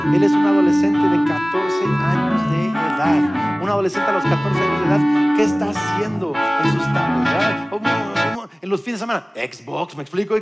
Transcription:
0.04 0.16 D2 medium
0.04 0.94 D4 loud
0.33 0.54 D4 medium
0.33 0.55 F#4 medium
0.33 0.55 A4 medium
0.64 0.76 F#2 loud
0.79 0.91 F#2 medium
0.93 1.18 A1 medium
0.93 1.15 D4 medium
0.93 1.23 D4 medium
0.93 1.15 F#4 medium
0.93 1.15 A4 medium
1.24 1.36 A1 medium
1.24 1.56 E4 loud
1.54 1.75 C#4 medium
1.54 1.75 E4 medium
1.54 1.86 F#4 loud
1.54 1.75 A4 medium
1.85 1.97 C#2 loud
1.85 2.16 E4 loud
1.99 2.11 C#2 medium
2.14 2.39 E2 medium
2.14 2.29 B3 medium
2.14 2.35 C#4 medium
2.14 2.35 E4 medium
2.14 2.36 B4 medium
2.29 2.76 A3 medium
2.45 2.57 D2 loud
2.74 2.88 C#4 medium
2.74 2.96 D4 medium
2.74 2.96 F#4 medium
2.74 2.96 A4 medium
2.89 3.03 C#4 medium
3.04 3.16 F#2 loud
3.04 3.46 D4 medium
3.04 3.47 F#4 medium
3.19 3.31 F#2 medium
3.34 3.58 A1 medium
3.34 3.55 D4 medium
3.34 3.56 F#4 medium
3.34 3.56 A4 medium
3.64 3.76 A1 medium
3.94 4.15 C#4 medium
3.94 4.23 C#4 medium
3.94 4.16 E4 medium
3.94 4.23 E4 medium
3.94 4.16 A4 medium
4.24 4.37 C#2 loud
4.24 4.56 E4 loud
4.24 4.54 A4 medium
4.40 4.52 C#2 medium
4.54 4.79 E2 medium
4.54 4.76 C#4 medium
4.54 4.76 E4 medium
4.54 4.71 F#4 loud
4.54 4.76 F#4 medium
4.54 4.71 A4 medium
4.69 4.86 E4 medium
4.69 4.84 G#4 medium
4.82 4.97 D2 loud
4.82 5.75 D4 medium
4.82 5.74 F#4 medium
5.15 5.36 D4 medium
5.15 5.36 F#4 medium
5.15 5.36 A4 medium
5.45 5.57 F#2 loud
5.60 5.72 F#2 medium
5.75 5.99 A1 medium
5.75 5.96 D4 medium
5.75 5.96 F#4 medium
5.75 5.96 A4 medium
6.05 6.17 A1 medium
6.34 6.56 C#4 medium
6.34 6.63 C#4 medium
6.34 6.63 E4 medium
6.34 6.56 E4 medium
6.34 6.56 A4 medium
6.63 6.77 C#2 loud
6.63 6.71 E4 loud
6.63 6.70 A4 medium
6.78 6.91 C#2 medium
6.78 6.93 C#4 medium
6.78 6.93 E4 medium
6.93 7.19 E2 medium
6.93 7.10 C#4 medium
6.93 7.16 C#4 medium
6.93 7.09 E4 medium
6.93 7.16 E4 medium
6.93 7.16 A4 medium
7.08 7.24 B3 medium
7.08 7.24 D4 medium
7.24 7.36 A1 loud
7.24 7.32 C#4 loud
7.24 7.35 C#4 medium
7.24 7.32 E4 loud
7.24 7.35 E4 medium
7.24 7.35 A4 medium
7.39 7.51 A1 loud
7.39 7.48 C#4 medium
7.39 7.50 C#4 medium
7.39 7.47 E4 medium
7.39 7.50 E4 medium
7.39 7.50 A4 medium
7.85 7.96 A1 medium
7.85 7.95 C#4 medium
7.85 7.93 C#4 medium
7.85 7.94 E4 medium
7.85 7.93 E4 medium
7.85 7.94 A4 medium
8.15 8.26 A1 medium
8.15 8.25 C#4 medium
8.15 8.23 C#4 medium
8.15 8.22 E4 medium
8.15 8.25 E4 medium
8.15 8.25 A4 medium

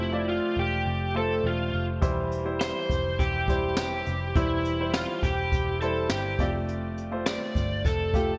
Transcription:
0.00 0.39 F1 medium
0.00 0.52 C3 medium
0.00 2.04 F3 medium
0.00 0.12 A3 medium
0.00 0.25 E4 medium
0.00 0.13 F4 medium
0.00 2.03 G4 medium
0.00 1.16 C5 medium
0.12 0.88 A3 medium
0.12 0.88 F4 medium
0.12 0.88 D5 medium
0.29 0.58 F4 medium
0.57 0.84 E1 medium
0.57 1.17 G4 medium
0.86 1.40 F1 medium
1.14 1.79 A3 medium
1.14 1.79 F4 medium
1.14 1.46 A4 medium
1.14 1.80 C5 medium
1.44 1.71 E1 medium
1.44 1.86 F4 medium
1.73 2.00 F1 medium
2.01 2.71 E1 medium
2.01 2.85 E3 medium
2.01 2.34 G3 medium
2.01 2.34 E4 medium
2.01 2.34 C5 medium
2.01 kick medium
2.01 closed hi-hat medium
2.31 closed hi-hat medium
2.45 3.20 G3 medium
2.45 3.21 E4 medium
2.45 3.21 C5 medium
2.61 3.21 C5 medium
2.61 snare medium
2.61 closed hi-hat medium
2.90 3.17 F1 medium
2.90 kick medium
2.90 closed hi-hat medium
3.19 4.02 E1 medium
3.19 3.76 G4 medium
3.19 kick medium
3.19 closed hi-hat medium
3.48 4.12 G3 medium
3.48 4.13 E4 medium
3.48 4.13 C5 medium
3.48 kick medium
3.48 closed hi-hat medium
3.77 4.37 G4 medium
3.77 snare medium
3.77 closed hi-hat medium
4.06 4.34 F1 medium
4.06 closed hi-hat medium
4.36 5.05 E1 medium
4.36 5.19 E3 medium
4.36 4.68 G3 medium
4.36 4.94 E4 medium
4.36 4.68 E4 medium
4.36 4.68 C5 medium
4.36 kick medium
4.36 closed hi-hat medium
4.65 closed hi-hat medium
4.79 5.54 G3 medium
4.79 5.55 E4 medium
4.79 5.55 C5 medium
4.94 5.24 F4 medium
4.94 snare medium
4.94 closed hi-hat medium
5.23 5.50 E1 medium
5.23 5.81 G4 medium
5.23 kick medium
5.23 closed hi-hat medium
5.52 6.06 E1 loud
5.52 kick medium
5.52 closed hi-hat medium
5.81 6.40 G3 medium
5.81 6.40 E4 medium
5.81 6.10 A4 medium
5.81 6.40 C5 medium
5.81 closed hi-hat medium
6.09 6.37 G1 medium
6.09 6.51 G4 medium
6.09 snare medium
6.09 closed hi-hat medium
6.39 7.37 F1 medium
6.39 7.23 C3 medium
6.39 6.98 A3 medium
6.39 6.98 F4 medium
6.39 6.98 D5 medium
6.39 kick medium
6.39 closed hi-hat medium
6.68 closed hi-hat medium
6.98 closed hi-hat medium
7.12 7.87 A3 medium
7.12 7.87 F4 medium
7.12 7.87 C5 medium
7.26 7.87 D5 medium
7.26 snare medium
7.26 closed hi-hat medium
7.55 7.83 G1 medium
7.55 kick medium
7.55 closed hi-hat medium
7.85 8.38 F1 loud
7.85 8.38 A4 medium
7.85 kick medium
7.85 closed hi-hat medium
8.14 8.38 A3 medium
8.14 8.38 F4 medium
8.14 8.38 G4 medium
8.14 kick medium
8.14 closed hi-hat medium

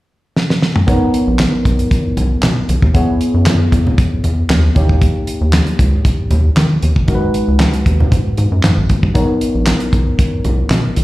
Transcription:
0.36 snare medium
0.50 snare medium
0.62 snare medium
0.76 mid tom medium
0.87 0.98 B1 loud
0.87 2.90 B3 medium
0.87 2.91 D#4 medium
0.87 2.91 A#4 medium
0.87 2.91 C#5 medium
0.87 kick loud
0.87 closed hi-hat medium
1.14 closed hi-hat medium
1.14 muted conga soft
1.27 1.46 A#1 medium
1.39 snare loud
1.39 clap medium
1.39 closed hi-hat medium
1.39 high conga medium
1.65 1.84 B1 medium
1.65 kick medium
1.65 closed hi-hat medium
1.65 muted conga soft
1.79 closed hi-hat medium
1.91 kick loud
1.91 closed hi-hat medium
1.91 muted conga soft
2.17 2.36 B1 medium
2.17 closed hi-hat medium
2.17 muted conga soft
2.17 low conga medium
2.43 2.53 B2 loud
2.43 snare loud
2.43 clap medium
2.43 closed hi-hat medium
2.43 high conga medium
2.69 2.79 B1 medium
2.69 closed hi-hat medium
2.69 high conga medium
2.82 2.91 D#2 medium
2.82 kick medium
2.94 3.05 E2 loud
2.94 4.72 B3 medium
2.94 4.72 E4 medium
2.94 4.72 G#4 medium
2.94 4.73 C#5 medium
2.94 kick loud
2.94 closed hi-hat medium
3.21 closed hi-hat medium
3.34 3.53 F#2 medium
3.46 snare loud
3.46 clap medium
3.46 closed hi-hat medium
3.46 high conga medium
3.72 3.91 E2 medium
3.72 kick medium
3.72 closed hi-hat medium
3.72 muted conga medium
3.87 low conga medium
3.98 kick loud
3.98 closed hi-hat loud
3.98 muted conga soft
4.24 4.43 E2 medium
4.24 closed hi-hat medium
4.24 muted conga soft
4.50 4.69 D#2 loud
4.50 snare loud
4.50 clap medium
4.50 closed hi-hat medium
4.50 high conga medium
4.75 5.04 D#2 medium
4.75 6.78 A#3 medium
4.75 6.78 D#4 medium
4.75 6.79 G4 medium
4.75 6.79 C#5 medium
4.75 kick medium
4.75 closed hi-hat medium
4.75 high conga medium
4.89 kick medium
5.01 kick loud
5.01 closed hi-hat medium
5.27 closed hi-hat medium
5.41 5.60 D#2 medium
5.53 snare loud
5.53 clap medium
5.53 closed hi-hat medium
5.53 high conga medium
5.67 closed hi-hat soft
5.79 5.98 C#2 medium
5.79 kick medium
5.79 closed hi-hat medium
5.79 muted conga soft
6.05 kick loud
6.05 closed hi-hat medium
6.05 muted conga soft
6.31 6.49 D#2 medium
6.31 closed hi-hat medium
6.31 muted conga soft
6.31 low conga medium
6.57 6.67 D#3 loud
6.57 snare loud
6.57 clap medium
6.57 closed hi-hat medium
6.57 high conga medium
6.82 6.93 D#2 medium
6.82 closed hi-hat medium
6.82 high conga medium
6.96 7.05 G1 medium
6.96 kick medium
7.07 7.18 G#1 medium
7.07 9.11 G#3 medium
7.07 9.11 D#4 medium
7.07 9.11 F#4 medium
7.07 7.15 A#4 medium
7.07 kick loud
7.07 closed hi-hat medium
7.15 9.15 B4 medium
7.34 closed hi-hat medium
7.34 muted conga soft
7.48 7.67 C#2 medium
7.60 snare loud
7.60 clap medium
7.60 closed hi-hat medium
7.60 high conga medium
7.73 closed hi-hat medium
7.86 8.05 D#2 medium
7.86 kick medium
7.86 closed hi-hat medium
7.86 muted conga medium
8.00 low conga medium
8.12 8.22 G#2 medium
8.12 kick loud
8.12 closed hi-hat medium
8.12 muted conga soft
8.37 8.48 G#2 medium
8.37 closed hi-hat medium
8.37 muted conga soft
8.52 8.60 F#2 medium
8.63 8.74 G#2 loud
8.63 snare loud
8.63 clap medium
8.63 closed hi-hat medium
8.63 high conga medium
8.77 8.86 G#1 loud
8.89 kick medium
8.89 closed hi-hat medium
8.89 high conga medium
9.03 9.12 A#1 medium
9.03 kick medium
9.14 9.25 B1 loud
9.14 11.04 B3 medium
9.14 11.04 D#4 medium
9.14 11.04 A#4 medium
9.14 11.04 C#5 medium
9.14 kick loud
9.14 closed hi-hat medium
9.41 closed hi-hat medium
9.55 9.74 A#1 medium
9.66 snare loud
9.66 clap medium
9.66 closed hi-hat medium
9.66 high conga medium
9.80 closed hi-hat soft
9.93 10.12 B1 medium
9.93 kick medium
9.93 closed hi-hat medium
9.93 muted conga soft
10.19 kick loud
10.19 closed hi-hat loud
10.19 muted conga soft
10.44 10.64 B1 medium
10.44 closed hi-hat medium
10.44 muted conga soft
10.44 low conga medium
10.70 10.81 B2 loud
10.70 snare loud
10.70 clap medium
10.70 closed hi-hat medium
10.70 high conga medium
10.96 11.04 B1 medium
10.96 closed hi-hat medium
10.96 high conga medium

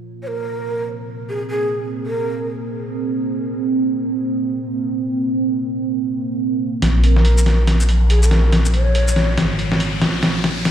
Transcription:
0.00 6.81 A#3 medium
0.00 6.85 C4 medium
0.23 0.28 C#5 medium
0.27 0.83 A#4 medium
1.29 1.39 G#4 medium
1.50 1.85 G#4 medium
2.06 2.48 A#4 medium
6.82 8.51 A#1 loud
6.82 10.71 A#3 medium
6.82 10.71 F4 medium
6.82 snare soft
6.82 closed hi-hat medium
6.82 riser medium
7.04 7.64 A#4 medium
7.04 closed hi-hat medium
7.16 snare soft
7.25 closed hi-hat medium
7.38 shaker medium
7.46 snare soft
7.46 closed hi-hat medium
7.67 snare medium
7.67 closed hi-hat medium
7.80 shaker soft
7.89 closed hi-hat medium
8.10 8.20 G#4 medium
8.10 closed hi-hat medium
8.23 8.53 A#4 medium
8.23 shaker medium
8.31 snare medium
8.31 closed hi-hat medium
8.52 9.37 A#1 loud
8.52 snare medium
8.52 closed hi-hat medium
8.65 shaker medium
8.74 9.34 C#5 medium
8.74 closed hi-hat medium
8.95 closed hi-hat medium
9.08 shaker medium
9.16 snare medium
9.16 closed hi-hat soft
9.37 10.00 G#1 medium
9.37 snare medium
9.37 closed hi-hat medium
9.59 closed hi-hat medium
9.72 snare medium
9.80 closed hi-hat medium
10.01 10.21 A#1 medium
10.01 snare medium
10.01 closed hi-hat medium
10.23 10.71 A#1 loud
10.23 snare medium
10.23 closed hi-hat medium
10.44 snare medium
10.44 closed hi-hat soft
10.65 snare medium
10.65 closed hi-hat medium

